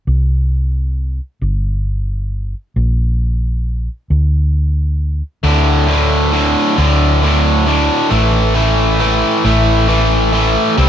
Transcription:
0.07 C2
1.42 G1
2.76 A#1
4.10 D2
5.43 D2 A2 D3
5.88 D2 A2 D3
6.33 D2 A2 D3
6.77 D2 A2 D3
7.22 D2 A2 D3
7.66 D2 A2 D3
8.10 A1 A2 E3 A3
8.55 A2 E3 A3
8.99 A2 E3 A3
9.44 A1 A2 E3 A3
9.88 A2 E3 A3
10.33 A2 E3 A3
10.77 C2 C3 G3 C4

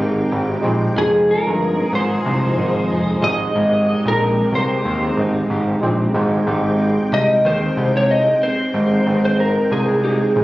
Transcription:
Already playing: G#3 C4 D#4 G4 C5 G5
0.00 G#1 D#4 G4 A#4
0.31 G#1 G4
0.62 A#1 G#3 C4 D#4 G4 C5
0.94 F1 F3 G#3 D#4 F4 G#4 C5
0.98 G#4
1.28 D#4 A#4
1.47 G1
1.61 C4
1.93 G#1 G#4 C5
2.25 C2 C4
2.56 G#1 G#3 D#4 F4 A#4
2.90 F1 G#4
3.21 G#1 G#3 C4 D#4 G4 C5 D#5
3.56 G#1 G#3
3.88 D#4
4.05 A#1 A#4
4.21 C4
4.52 C2 G4 C5
4.85 D#2 C4
5.17 G#1 G#3 D#4 G4 D#5
5.50 G#1 G4
5.82 A#1 G#3 C4 D#4 G4 C5
6.14 G#1 G#3 C4 D#4 G4 C5 G5
6.47 G#1 G#3 D#4 G4 C5
6.80 C4
7.12 C2 G4 D#5
7.45 D#2 D#4 C5
7.77 C2 G4
7.97 C#5
8.09 D#4 D#5
8.42 C4 C5
8.73 G#1 G#3 D#4 G4 D#5
9.06 G#1 G#3 D#4 B4 G5
9.15 C5
9.25 C5
9.40 C4 A#4
9.71 C2 G#4
10.04 D#4 G#4
10.36 A#1

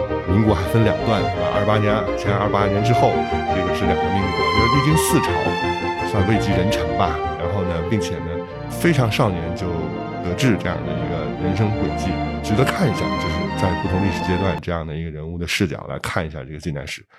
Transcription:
Already playing: D#4
0.09 D#2 D#4 G4 A#4
0.28 D#2 D#4 G4
0.45 D#2 D#4 G4 D5
0.63 D#2 D#4 G4 A#4 D#5
0.81 D#2 D#4 G4
0.98 G#1 C4 G#4 F5
1.17 G#1 C4 G#4
1.35 G#1 C4 G#4 D#5
1.53 G#1 C4 G#4
1.71 G#1 C4 G4 G#4
1.89 G#1 C4 G#4
2.06 A#1 D4 F4 G#4 C5
2.24 A#1 D4 G#4 A#4
2.42 A#1 D4 G4 G#4
2.60 A#1 D4 G#4 D5
2.78 A#1 D4 F4 G#4 F5
2.95 A#1 D4 G#4
3.13 D#2 A#3 G4 G5
3.31 D#2 A#3 G4
3.48 D#2 A#3 G4 D#5
3.65 D#2 A#3 G4
3.83 D#2 A#3 G4 A#4 G5
4.02 D#2 A#3 G4
4.20 D#2 C4 G4 A4 C6
4.38 D#2 C4 G4
4.55 D#2 C4 G4
4.73 D#2 C4 G4
4.91 D#2 C4 G4 A#5
5.09 D#2 C4 G4
5.26 F2 C4 F4 A4 A5
5.44 F2 C4 F4
5.62 F2 C4 F4
5.81 F2 C4 F4
5.98 F2 C4 F4 A4 A5
6.15 F2 C4 F4 G5
6.33 A#1 D4 F4 A#4 F5
6.51 A#1 D4 F4 D5
6.69 A#1 D4 F4
6.87 A#1 D4 F4 F5
7.05 D#2 C4 G4 G5
7.24 D#2 C4 G4
7.43 F2 C4 A4 C5
7.61 F2 C4 A4
7.80 F2 C4 A4
7.98 F2 C4 A4
8.16 F2 C4 A4
8.34 F2 C4 A4 C5
8.52 A#1 A#2 D3 D4 A#4 D5
8.71 F3 A#3 F4 D5
8.88 D3 D4 A#4 F5
9.07 F3 A#3 F4 D5
9.25 D3 D4 A#4 G5
9.42 F3 A#3 F4 D5
9.60 A1 A2 D#3 D#4 A4 C5 F5
9.78 F3 C4 F4 A4
9.96 D#3 D#4 A4 C5
10.14 F3 C4 F4 A4
10.31 D#3 D#4 A4 C5 D#5
10.48 F3 C4 F4 A4 C5
10.65 A#1 A#2 D3 D4 A#4 D5
10.83 F3 A#3 F4 D5 D#5
11.01 D3 D4 A#4 F5
11.19 F3 A#3 F4 D5
11.36 D3 D4 A#4 G5
11.54 F3 A#3 F4 D5
11.71 D2 D3 D4 A#4 F5
11.90 F3 A#3 F4 D5
12.07 D3 D4 A#4
12.24 F3 A#3 F4 D5
12.42 D3 D4 A#4 F5
12.60 F3 A#3 F4 D5
12.79 D#2 D#3 C4 G4 C5 C6
12.96 G3 D#4 D#5
13.14 D#3 C4 G4 C5
13.32 G3 D#4 D#5
13.49 D#3 C4 G4 C5 A#5
13.67 G3 D#4 D#5
13.85 F1 F2 D#3 C4 F4 C5 A5
14.03 F3 A3 D#4 A4
14.20 D#3 C4 F4 C5
14.38 F3 A3 D#4 A4

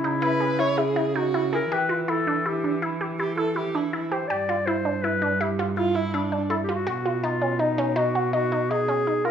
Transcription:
Already playing: C#3 E4
0.04 D#4
0.22 E4 B4
0.40 G#4
0.59 E4 C#5
0.78 E4 G#4
0.96 E4
1.16 D#4 F#4
1.34 E4
1.53 E4 G#4 A#4
1.72 E3 G4 B4
1.89 F4
2.02 B4
2.08 E4 A4
2.27 D4
2.46 E4 G4
2.64 D4
2.82 E4
3.01 G4
3.19 E4 G4
3.37 E4 A4
3.56 E4 G4
3.75 D4 E4
3.93 E4
4.11 G4 C5
4.28 G2 G4 D5
4.49 F4
4.66 E4 C5
4.85 D4
5.03 E4 B4
5.22 D4
5.41 E4 G4
5.59 F4
5.77 E4 F4
5.95 E4
6.14 D4 E4
6.32 D4
6.50 E4 A4
6.63 G4
6.69 F4
6.75 F#4
6.87 B2 F#4
7.05 F4
7.23 D#4 F4
7.42 C#4
7.59 D#4
7.78 C#4
7.96 D#4 F#4
8.15 F#4
8.33 D#4 F#4
8.52 D#4
8.70 D#4 G#4
8.88 C#4
9.07 D#4
9.25 F4 A#4

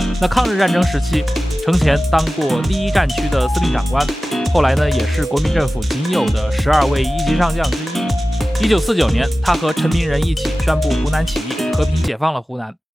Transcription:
Already playing: D#1
0.00 F#3 A#3 C#4 D#4, shekere
0.14 shekere
0.22 open hi-hat
0.37 A#1, closed hi-hat, claves, shekere
0.45 snare, shekere
0.59 cross-stick, closed hi-hat, shekere
0.67 F#3 A#3 C#4 D#4 F5, open hi-hat
0.82 A#1, kick, closed hi-hat, shekere
0.91 shekere
1.05 shekere
1.13 C5, kick, snare, open hi-hat
1.27 cross-stick, closed hi-hat, shekere
1.35 snare, shekere
1.50 D#1 A4, closed hi-hat, shekere
1.59 open hi-hat
1.73 C2, closed hi-hat, shekere
1.81 C2 D#3 G3 A#3 C4 D#5, kick, shekere
1.96 shekere
2.04 open hi-hat
2.19 G1, closed hi-hat, shekere
2.27 snare, shekere
2.41 cross-stick, closed hi-hat, shekere
2.49 D#3 G3 A#3 D#4, open hi-hat
2.64 G1, kick, closed hi-hat, shekere
2.72 D#5, shekere
2.87 shekere
2.95 kick, open hi-hat
3.10 F5, closed hi-hat, claves, shekere
3.17 snare, shekere
3.32 C2, kick, cross-stick, closed hi-hat, shekere
3.40 G#5, open hi-hat
3.55 closed hi-hat, shekere
3.63 G#1 B3 D#4 F#4 G#4, shekere
3.78 shekere
3.86 open hi-hat
4.00 D#1, closed hi-hat, claves, shekere
4.09 snare
4.22 cross-stick, snare, closed hi-hat, shekere
4.31 B3 D#4 F#4 G#4 F5, open hi-hat
4.45 D#2, kick, closed hi-hat, shekere
4.55 shekere
4.69 shekere
4.77 D#5, kick, snare, open hi-hat
4.91 cross-stick, closed hi-hat, shekere
5.00 snare, shekere
5.14 G#1 B4, closed hi-hat, shekere
5.22 open hi-hat
5.37 G#1, closed hi-hat, shekere
5.45 F1 G#3 C4 D#4 F4 C5, kick, shekere
5.60 shekere
5.68 open hi-hat
5.82 C2, closed hi-hat, shekere
5.90 snare, shekere
6.04 cross-stick, closed hi-hat, shekere
6.13 G#3 C4 D#4 G#4, open hi-hat
6.28 C2, kick, closed hi-hat, shekere
6.36 C5, shekere
6.51 shekere
6.59 kick, open hi-hat
6.73 D5, closed hi-hat, claves, shekere
6.82 snare, shekere
6.96 D#1, kick, cross-stick, closed hi-hat, shekere
7.04 F5, open hi-hat
7.19 closed hi-hat, shekere
7.27 F#3 A#3 C#4 D#4, shekere
7.41 shekere
7.50 open hi-hat
7.64 A#1, closed hi-hat, claves, shekere
7.72 snare, shekere
7.87 cross-stick, closed hi-hat, shekere
7.95 F#3 A#3 C#4 D#4 F5, open hi-hat
8.09 A#1, kick, closed hi-hat, shekere
8.18 shekere
8.32 shekere
8.40 C5, kick, snare, open hi-hat
8.55 cross-stick, closed hi-hat, shekere
8.63 snare, shekere
8.78 D#1 A4, closed hi-hat, shekere
8.86 open hi-hat
9.00 C2, closed hi-hat, shekere
9.08 C2 D#3 G3 A#3 C4 A#4, kick, shekere
9.23 shekere
9.32 open hi-hat
9.46 G1, closed hi-hat, shekere
9.54 snare, shekere
9.69 cross-stick, closed hi-hat, shekere
9.77 D#3 G3 A#3 D#4, open hi-hat
9.91 G1, kick, closed hi-hat, shekere
10.00 A#4, shekere
10.14 shekere
10.22 kick, open hi-hat
10.37 C5, closed hi-hat, claves, shekere
10.45 snare, shekere
10.60 C2, kick, cross-stick, closed hi-hat, shekere
10.68 D#5, open hi-hat
10.82 closed hi-hat, shekere
10.90 G#1 B3 D#4 F#4 G#4, shekere
11.06 shekere
11.13 open hi-hat
11.28 D#1, closed hi-hat, claves, shekere
11.36 snare, shekere
11.51 cross-stick, snare, closed hi-hat, shekere
11.58 B3 D#4 F#4 G#4 D#5, open hi-hat
11.73 D#2, kick, closed hi-hat, shekere
11.81 shekere
11.96 shekere
12.04 B4, kick, snare, open hi-hat

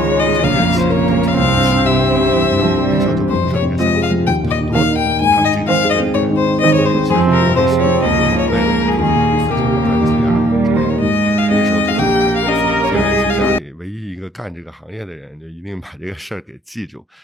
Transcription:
Already playing: C#2 G#2 D#3 G#3 F4 G#4 C#5
0.12 C#5
0.19 D#5
0.27 G#3
0.43 A#1 C#3 A#3 F5
0.59 F2
0.75 F4
0.79 C5
0.89 A#3 A#4 C#5
1.06 C#5
1.21 A#3
1.28 F5
1.37 C2 C3 C4 F5
1.54 G2
1.69 C4
1.85 C3 G4 E5
2.01 C5
2.09 C#3
2.18 G3
2.33 C2 E3
2.51 G2
2.59 F3
2.65 C4
2.82 G3 G4
2.98 C5
3.07 E3
3.14 G3
3.29 F2 C5
3.46 C3
3.55 C#5
3.62 C4
3.79 G#3 C4 F4 D#5
3.96 G#4
4.03 F5
4.11 F3
4.27 D#2 G5
4.43 A#2
4.51 D#5
4.59 D#4
4.74 D#3 A#3 A#4 F5
4.91 D#4
4.98 G5
5.06 A#3
5.21 G#2 G#5
5.38 D#3
5.45 D#5
5.53 D#4
5.68 D#3 C4 C5 F5
5.84 G#4
5.90 D#5
6.00 C4
6.14 G#2 C#5
6.30 D#3
6.37 C5
6.46 D#4
6.61 D#3 C4 C5 D#5
6.74 G#4 C#5
6.85 C5
6.94 C4
7.10 F2 F3 C4 G#4
7.27 C3
7.33 A#4
7.41 F4
7.56 F3 C4 C5
7.71 G#4
7.79 C#5
7.86 C4
8.01 C#2 F3 A#3 D#5
8.18 G#2
8.33 F4
8.38 C#5
8.50 F3 A#3 A#4
8.66 G#4
8.82 A#3
8.88 G#4
8.98 D#2 D#3 A#3 G#4
9.16 A#2
9.32 D#4
9.50 C3 A#3 G4 A#4
9.67 G4
9.76 C#3
9.84 A#3
10.01 D#2 D#3
10.18 A#2
10.27 F3
10.35 D#4
10.52 G3 A#4
10.68 G4
10.76 D#3 C5
10.84 A#3
10.89 C#5
11.01 G#2 G#3 D#5
11.38 F5
11.50 C4 D#4 G#4 D#5
11.88 F5
11.98 A#1 A#3 G4 G5
12.36 F5
12.46 A#3 C#4 G4 A#4 D#5
12.84 C#5
12.93 C2 G#3 G#4 D#5
13.30 F5
13.41 C4 D#4 G4 G#4 D#5

